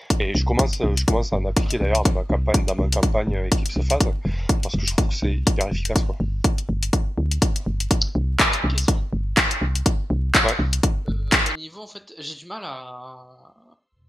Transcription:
0.10 kick, closed hi-hat
0.35 C2
0.59 kick, closed hi-hat
0.73 closed hi-hat
0.83 C2
0.97 closed hi-hat
1.08 kick, closed hi-hat
1.32 G1
1.57 kick, closed hi-hat
1.71 closed hi-hat
1.81 C2
1.95 closed hi-hat
2.05 kick, closed hi-hat
2.30 C2
2.54 kick, closed hi-hat
2.68 closed hi-hat
2.79 C2
2.92 closed hi-hat
3.03 kick, closed hi-hat
3.27 G1
3.52 kick, closed hi-hat
3.66 closed hi-hat
3.76 C2
3.90 closed hi-hat
4.00 kick, closed hi-hat
4.25 F1
4.49 kick, closed hi-hat
4.63 closed hi-hat
4.74 F1
4.88 closed hi-hat
4.98 kick, closed hi-hat
5.22 C2
5.47 kick, closed hi-hat
5.61 closed hi-hat
5.71 F1
5.85 closed hi-hat
5.96 kick, closed hi-hat
6.20 G1
6.44 kick, closed hi-hat
6.58 closed hi-hat
6.69 G1
6.83 closed hi-hat
6.93 kick, closed hi-hat
7.18 D2
7.31 closed hi-hat
7.42 kick, closed hi-hat
7.56 closed hi-hat
7.66 G1
7.80 closed hi-hat
7.91 kick, closed hi-hat
8.15 C2
8.39 kick, clap, closed hi-hat
8.53 closed hi-hat
8.64 C2
8.78 closed hi-hat
8.88 kick, closed hi-hat
9.13 G1
9.37 kick, clap, closed hi-hat
9.51 closed hi-hat
9.61 C2
9.75 closed hi-hat
9.86 kick, closed hi-hat
10.10 C2
10.35 kick, clap, closed hi-hat
10.49 closed hi-hat
10.59 C2
10.73 closed hi-hat
10.83 kick, closed hi-hat
11.08 G1
11.32 kick, clap, closed hi-hat
11.46 closed hi-hat

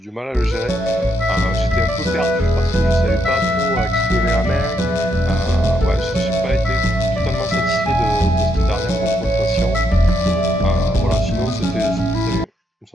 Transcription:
0.35 A1 A4, high conga, long guiro
0.51 B4
0.68 C#4 E4 A4 C#5, high conga, short guiro
0.85 C#5, short guiro
1.01 A1 C#5, high conga, long guiro
1.20 E5
1.36 A1 C#4 E4 A4, high conga, short guiro
1.54 short guiro
1.71 E1 E5, high conga, long guiro
1.88 D5
2.05 B3 E4 G#4 B4, high conga, short guiro
2.22 short guiro
2.39 E1 G#4, high conga, long guiro
2.73 E1 B3 E4 G#4 B4, high conga, short guiro
2.91 short guiro
3.08 A1 C#5, high conga, long guiro
3.25 E5
3.42 C#4 E4 A4, high conga, short guiro
3.59 short guiro
3.76 A1 F#5, high conga, long guiro
3.93 E5
4.10 A1 C#4 E4 A4, high conga, short guiro
4.27 E5, short guiro
4.44 E1 D5, high conga, long guiro
4.78 B3 E4 G#4 B4, high conga, short guiro
4.96 short guiro
5.13 E1, high conga, long guiro
5.30 high conga
5.46 E1 B3 E4 G#4, short guiro
5.64 low conga, short guiro
5.81 A1 A4, high conga, long guiro
5.98 B4
6.14 C#4 E4 A4 C#5, high conga, short guiro
6.31 C#5, short guiro
6.48 A1 C#5, high conga, long guiro
6.65 E5
6.83 A1 C#4 E4 A4, high conga, short guiro
7.00 short guiro
7.16 E1 D5, high conga, long guiro
7.33 D5
7.51 B3 E4 G#4 E5, high conga, short guiro
7.69 short guiro
7.86 E1 G#5, high conga, long guiro
8.20 E1 B3 E4 G#4, high conga, short guiro
8.37 short guiro
8.54 A1 A4, high conga, long guiro
8.73 B4
8.89 C#4 E4 A4 C#5, high conga, short guiro
9.06 C#5, short guiro
9.23 A1 C#5, high conga, long guiro
9.57 A1 C#4 E4 A4, high conga, short guiro
9.75 E5, short guiro
9.92 E1 D5, high conga, long guiro
10.08 high conga
10.26 B3 E4 G#4, high conga, short guiro
10.43 short guiro
10.60 E1, low conga, long guiro
10.77 low conga
10.94 G#1 B3 E4 G#4, low conga, short guiro
11.11 low conga, short guiro
11.28 A1 A3, high conga, long guiro
11.46 B3
11.62 C#4 E4 A4, high conga, short guiro
11.80 C#4, short guiro
11.97 A1 C#4, high conga, long guiro
12.15 E4
12.31 A1 C#4 E4 A4, high conga, short guiro

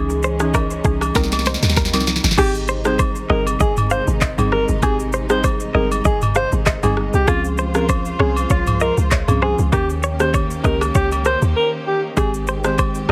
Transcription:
Already playing: C#2 E3 G#3 C#4 D#4 G#4
0.10 shaker
0.23 C5, shaker
0.39 E3 C#4 D#4 G#4, cross-stick, shaker
0.54 A#4, kick, high agogo, low woodblock, shaker
0.70 shaker
0.84 C2 E3 C#4 D#4 G#4, kick, shaker
1.01 cross-stick, high agogo, shaker
1.15 C2 C3 D#3 G3 A#3 C4 D#4 A#4, kick, snare, shaker
1.24 snare
1.32 snare, high agogo, shaker
1.39 snare
1.45 C5, snare, shaker
1.54 snare
1.62 D#2, snare, shaker
1.70 snare
1.76 A#4, kick, snare, shaker
1.85 snare
1.93 C2 G3 C4 D#4 A#4, snare, high agogo, shaker
2.00 snare
2.07 snare, shaker
2.16 snare
2.24 G1, snare, shaker
2.31 snare
2.37 G#1 C3 D#3 G#3 C4 D#4 G4 G#4, kick, crash, high agogo, shaker
2.55 shaker
2.68 C5, shaker
2.85 G3 C4 D#4 G#4 C5, cross-stick, shaker
2.99 C5, kick, high agogo, shaker
3.15 shaker
3.29 G1 G3 C4 D#4 G#4 A#4 D#5, cross-stick
3.47 high agogo, shaker
3.60 G1 G#4 D#5, kick, shaker
3.77 mid tom, high agogo, shaker
3.90 C5 F5, shaker
4.07 G#1, shaker
4.21 D#5, kick, clap, low woodblock, shaker
4.38 G1 G3 C4 D#4 G#4, mid tom, high agogo, shaker
4.52 A#4, cross-stick
4.68 G1, shaker
4.82 G#1 C4 D#4 G4 G#4, kick, high agogo, shaker
5.00 shaker
5.13 C5, shaker
5.29 G3 C4 D#4 G#4 C5, cross-stick, shaker
5.44 C5, kick, high agogo, shaker
5.60 shaker
5.74 G1 G3 C4 D#4 G#4 A#4 D#5
5.92 high agogo, shaker
6.04 G1 G#4 D#5, kick, shaker
6.22 mid tom, high agogo, shaker
6.35 C5 F5, cross-stick, shaker
6.52 G#1, shaker
6.66 D#5, kick, cross-stick, clap, low woodblock, shaker
6.83 G1 G3 C4 D#4 G#4, mid tom, high agogo, shaker
6.97 cross-stick
7.13 C2 G4, shaker
7.27 C#2 F3 C4 C#4 F4 G#4 C5, kick, high agogo, shaker
7.44 shaker
7.58 C5, shaker
7.74 F3 C4 C#4 G#4 A#4, cross-stick, shaker
7.89 C5, kick, high agogo, shaker
8.05 shaker
8.19 C2 F3 C4 C#4 G#4 C#5, cross-stick
8.36 high agogo, shaker
8.50 C2 F4 C#5, kick, shaker
8.67 mid tom, high agogo, shaker
8.80 A#4 D#5, shaker
8.97 C#2, shaker
9.11 C#5, kick, clap, low woodblock, shaker
9.28 C2 F3 C4 C#4 G#4, mid tom, high agogo, shaker
9.42 G#4 C5, cross-stick
9.58 C#2, shaker
9.72 D#2 D#3 A#3 C#4 G4 A#4, kick, high agogo, shaker
9.90 shaker
10.03 C#5, shaker
10.19 D#3 A#3 C#4 G4 C5, cross-stick, shaker
10.34 C#5, kick, high agogo, shaker
10.50 shaker
10.64 C#2 D#3 A#3 C#4 G4 A#4 D#5, kick, cross-stick, shaker
10.81 cross-stick, high agogo, shaker
10.95 C#2 G4 C#5, kick, shaker
11.12 high agogo, shaker
11.25 A#4 C5, cross-stick, shaker
11.42 D#2, shaker
11.56 A#4
11.87 G4
12.17 G#1 D#3 G#3 C4 G4 G#4, kick, high agogo, shaker
12.34 shaker
12.47 C5, shaker
12.64 D#3 G#3 C4 G4 C5, cross-stick, shaker
12.78 C5, kick, high agogo, shaker
12.95 shaker

